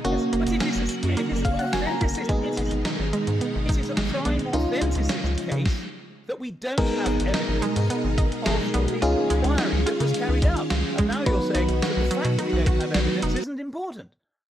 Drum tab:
CC |----------------|----------------|----------------|x---------------|
HH |x-xxx-xxx-xxx-xx|x-xxx-xxx-xxx-xx|x-xxx-xx--------|x-xxx-xxx-xxx-xx|
SD |----o-------o---|----o-------o---|----o---o-------|----o-------o---|
BD |----------o---o-|o---------o-----|--------o-------|o---------o-----|

CC |----------------|----------------|
HH |x-xxx-xxx-xxx-xx|x-xxx-xxx-xxx-xx|
SD |----o-------o---|----o-------o---|
BD |----------o---o-|o---------o-----|